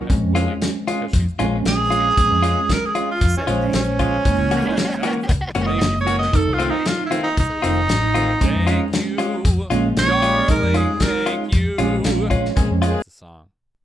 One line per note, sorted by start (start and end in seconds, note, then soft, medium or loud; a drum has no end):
0.10 0.21 A#1 medium
0.10 1.06 G#3 medium
0.10 1.06 C4 medium
0.10 1.07 C#4 medium
0.10 kick loud
0.10 closed hi-hat medium
0.23 0.45 F2 medium
0.35 0.52 G#3 medium
0.35 0.52 C#4 medium
0.35 0.51 F4 medium
0.35 closed hi-hat medium
0.62 snare loud
0.62 closed hi-hat medium
0.88 1.04 G#3 medium
0.88 1.04 C#4 medium
0.88 1.04 F4 medium
0.88 closed hi-hat medium
1.13 1.25 F2 medium
1.13 kick loud
1.13 closed hi-hat medium
1.27 muted fingered electric bass stroke soft
1.39 1.62 A#1 medium
1.39 2.12 G#3 medium
1.39 1.56 G#3 medium
1.39 2.12 C4 medium
1.39 1.56 C#4 medium
1.39 2.12 C#4 medium
1.39 1.55 F4 medium
1.39 closed hi-hat medium
1.65 2.10 A#1 medium
1.65 2.74 G#4 loud
1.65 snare loud
1.65 closed hi-hat medium
1.90 2.08 G#3 soft
1.90 2.08 C#4 medium
1.90 2.07 F4 medium
1.90 closed hi-hat medium
2.17 2.29 A#1 medium
2.17 3.14 G#3 medium
2.17 3.14 C4 medium
2.17 3.14 C#4 medium
2.17 kick loud
2.17 closed hi-hat medium
2.31 2.53 F2 medium
2.42 2.60 G#3 medium
2.42 2.59 C#4 medium
2.42 2.59 F4 medium
2.42 closed hi-hat medium
2.69 2.87 A#4 medium
2.69 kick medium
2.69 snare loud
2.69 closed hi-hat medium
2.86 3.10 G#4 medium
2.95 3.12 G#3 soft
2.95 3.12 C#4 medium
2.95 3.11 F4 medium
2.95 closed hi-hat medium
3.11 3.35 F4 medium
3.21 3.33 F2 medium
3.21 kick loud
3.21 closed hi-hat medium
3.36 3.73 C#4 medium
3.36 muted fingered electric bass stroke soft
3.47 3.69 A#1 medium
3.47 4.20 G#3 medium
3.47 3.64 G#3 medium
3.47 4.20 C#4 medium
3.47 3.64 C#4 medium
3.47 3.63 F4 medium
3.47 4.20 C5 medium
3.47 closed hi-hat medium
3.73 4.17 A#1 medium
3.73 5.26 C#4 medium
3.73 snare loud
3.73 closed hi-hat medium
3.99 4.16 G#3 soft
3.99 4.16 C#4 soft
3.99 4.15 F4 medium
3.99 kick medium
3.99 closed hi-hat medium
4.25 4.37 F#1 medium
4.25 5.22 G#3 medium
4.25 5.22 A#3 medium
4.25 5.22 E4 medium
4.25 kick loud
4.25 closed hi-hat medium
4.39 4.61 C#2 medium
4.51 4.68 E3 medium
4.51 4.68 A#3 medium
4.51 4.68 C#4 medium
4.51 4.67 F#4 medium
4.51 closed hi-hat medium
4.77 snare loud
4.77 closed hi-hat medium
5.03 5.20 E3 medium
5.03 5.20 A#3 medium
5.03 5.20 C#4 medium
5.03 5.19 F#4 medium
5.03 closed hi-hat soft
5.29 5.41 C#2 medium
5.29 kick loud
5.29 closed hi-hat medium
5.43 muted fingered electric bass stroke soft
5.55 5.78 F#1 medium
5.55 5.72 E3 medium
5.55 6.28 G#3 medium
5.55 6.28 A#3 medium
5.55 5.72 A#3 medium
5.55 5.71 C#4 medium
5.55 6.28 E4 medium
5.55 5.71 F#4 medium
5.55 closed hi-hat medium
5.66 5.99 D#5 medium
5.81 6.26 F#1 medium
5.81 snare loud
5.81 closed hi-hat medium
6.01 6.16 C#5 medium
6.07 6.24 E3 soft
6.07 6.23 A#3 medium
6.07 6.23 C#4 medium
6.07 6.23 F#4 soft
6.07 closed hi-hat medium
6.19 6.37 D#5 medium
6.19 snare soft
6.33 6.45 F1 medium
6.33 7.30 A3 medium
6.33 7.30 C4 medium
6.33 7.30 D#4 medium
6.33 6.55 A4 medium
6.33 kick loud
6.33 closed hi-hat medium
6.48 6.69 C2 medium
6.53 6.72 F4 medium
6.59 6.76 D#3 medium
6.59 6.75 A3 medium
6.59 6.75 C4 medium
6.59 6.75 F4 medium
6.59 closed hi-hat medium
6.70 6.90 D#4 medium
6.86 7.03 F4 medium
6.86 snare loud
6.86 closed hi-hat medium
7.06 7.21 E4 medium
7.11 7.28 D#3 medium
7.11 7.28 A3 medium
7.11 7.27 C4 medium
7.11 7.27 F4 medium
7.11 closed hi-hat medium
7.23 7.38 D#4 medium
7.37 7.49 C2 medium
7.37 8.90 D#4 loud
7.37 kick loud
7.37 closed hi-hat medium
7.51 muted fingered electric bass stroke soft
7.62 7.90 F1 loud
7.62 7.80 D#3 medium
7.62 8.36 A3 medium
7.62 7.79 A3 medium
7.62 7.79 C4 medium
7.62 8.36 C4 medium
7.62 8.36 D#4 medium
7.62 7.79 F4 medium
7.62 closed hi-hat medium
7.89 8.34 A1 medium
7.89 snare loud
7.89 closed hi-hat medium
8.14 8.31 D#3 medium
8.14 8.31 A3 medium
8.14 8.31 C4 medium
8.14 8.31 F4 medium
8.14 closed hi-hat medium
8.41 8.53 A#1 medium
8.41 9.38 G#3 medium
8.41 9.38 C4 medium
8.41 9.38 C#4 medium
8.41 kick medium
8.41 closed hi-hat medium
8.55 8.77 F2 medium
8.67 8.84 G#3 medium
8.67 8.83 C#4 medium
8.67 8.83 F4 medium
8.67 closed hi-hat medium
8.93 snare loud
8.93 closed hi-hat medium
9.18 9.36 G#3 medium
9.18 9.35 C#4 medium
9.18 9.35 F4 medium
9.18 closed hi-hat medium
9.45 9.57 F2 medium
9.45 kick loud
9.45 closed hi-hat medium
9.58 muted fingered electric bass stroke soft
9.70 9.93 A#1 medium
9.70 10.44 G#3 medium
9.70 9.87 G#3 medium
9.70 10.44 A#3 medium
9.70 9.87 C#4 medium
9.70 10.44 C#4 medium
9.70 9.87 F4 medium
9.70 closed hi-hat medium
9.96 10.41 A#1 medium
9.96 10.48 C#5 loud
9.96 snare loud
9.96 closed hi-hat medium
10.22 10.39 G#3 medium
10.22 10.39 C#4 medium
10.22 10.39 F4 medium
10.22 closed hi-hat medium
10.48 10.60 A#1 medium
10.48 11.46 G#3 medium
10.48 11.46 C4 medium
10.48 11.46 D#4 medium
10.48 10.78 A#4 medium
10.48 kick loud
10.48 closed hi-hat medium
10.62 10.84 F2 medium
10.74 10.91 G#3 soft
10.74 10.91 C#4 medium
10.74 10.91 F4 medium
10.74 11.04 G#4 medium
10.74 closed hi-hat medium
11.00 11.27 A#4 medium
11.00 kick medium
11.00 snare loud
11.00 closed hi-hat medium
11.26 11.43 G#3 soft
11.26 11.43 C#4 medium
11.26 11.43 F4 medium
11.26 closed hi-hat medium
11.52 11.64 F2 medium
11.52 kick loud
11.52 closed hi-hat medium
11.66 muted fingered electric bass stroke soft
11.78 12.01 A#1 medium
11.78 12.51 G#3 medium
11.78 11.95 G#3 medium
11.78 12.51 C4 medium
11.78 11.95 C#4 medium
11.78 12.52 C#4 medium
11.78 11.95 F4 medium
11.78 closed hi-hat medium
12.04 12.49 A#1 medium
12.04 12.29 F5 medium
12.04 snare loud
12.04 closed hi-hat medium
12.30 12.47 G#3 medium
12.30 12.47 C#4 medium
12.30 12.47 F4 medium
12.30 12.55 C#5 medium
12.30 kick medium
12.30 closed hi-hat medium
12.45 snare soft
12.55 12.68 A#1 medium
12.55 12.70 G#3 medium
12.55 13.02 G#3 medium
12.55 12.69 A#3 medium
12.55 13.02 C4 medium
12.55 12.70 C#4 medium
12.55 13.02 C#4 medium
12.55 12.70 G#4 medium
12.55 kick loud
12.55 closed hi-hat medium
12.70 12.92 F2 medium
12.82 12.99 G#3 medium
12.82 13.02 G#3 medium
12.82 13.02 A#3 medium
12.82 12.99 C#4 medium
12.82 12.98 F4 medium
12.82 13.02 G#4 medium
12.82 closed hi-hat medium